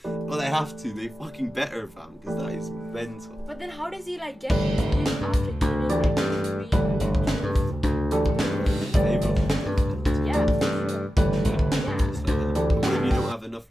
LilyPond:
<<
  \new Staff \with { instrumentName = "Grand piano" } { \time 4/4 \key g \major \tempo 4 = 108 << { r1 | r1 | r1 | r1 |
r1 | r2 r8 d''8 fis''8 g''8 | } \\ { <e a d' g' b'>1 | <e a d' g' b'>1 | <e a d' g' b'>4. r4 <e a d' g' d''>4 r8 | <e a d' g' b'>4. r4 <e a d' g' a'>4 r8 |
<e a d' g' d''>4. r4 <e a d' g' d''>4 r8 | <e a d' g' b'>4. r4 <e a d' g' a'>4 r8 | } >> }
  \new Staff \with { instrumentName = "Slap bass" } { \clef bass \time 4/4 \key g \major r1 | r1 | g,,8 g,,8. g,8 d,16 d,4 g,4 | g,,8 g,,8. g,8 d,16 d,4 g,4 |
g,,8 g,,8. g,8 d,16 d,4 g,4 | g,,8 g,,8. g,8 d,16 d,4 g,4 | }
  \new DrumStaff \with { instrumentName = "Drums" } \drummode { \time 4/4 r4 r4 r4 r4 | r4 r4 r4 r4 | <cymc bd>8 hh16 bd16 <hh sn>8 <hh bd>8 <hh bd>8 hh16 bd16 <hh sn>16 sn16 hh8 | <hh bd>8 hh16 bd16 <hh sn>8 <hh bd>8 <hh bd>8 hh16 bd16 <hh sn>8 <hho bd>16 sn16 |
<hh bd>8 hh16 <bd sn>16 <hh sn>8 <hh bd>8 <hh bd>8 hh16 bd16 <hh sn>8 hh8 | <hh bd>16 sn16 hh16 bd16 <hh sn>8 <hh bd>8 <hh bd>8 hh16 bd16 <hh sn>8 <hho bd>8 | }
>>